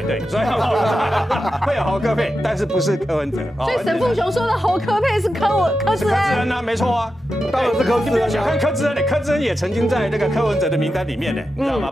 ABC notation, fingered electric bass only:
X:1
M:12/8
L:1/16
Q:3/8=121
K:A
V:1 name="Fingered electric bass" clef=bass
A,,,3 A,,,3 F,,,2 z A,,2 z F,,,3 E,,3 F,,,2 z C,,3 | D,,3 D,,3 C,,2 z D,2 z C,,3 A,,,3 C,,2 z B,,3 | A,,,3 A,,,3 F,,,2 z A,,2 z F,,,3 E,,3 F,,,2 z G,,,3 | F,,,3 F,,,3 E,,,2 z F,,2 z E,,,3 C,,3 E,,,2 z E,,3 |
A,,,3 A,,,3 F,,,2 z A,,2 z F,,,3 E,,3 F,,,2 z F,,3 | D,,3 D,,3 C,,2 z D,2 z C,,3 A,,,3 C,,2 z B,,,3 |]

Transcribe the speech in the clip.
对，所以会有侯科佩，但是不是柯文哲。所以沈富雄说的侯科佩是柯文柯志恩啊，没错啊，当然是柯志恩。你不要小看柯志恩呢，柯志恩也曾经在这个柯文哲的名单里面呢，你知道吗？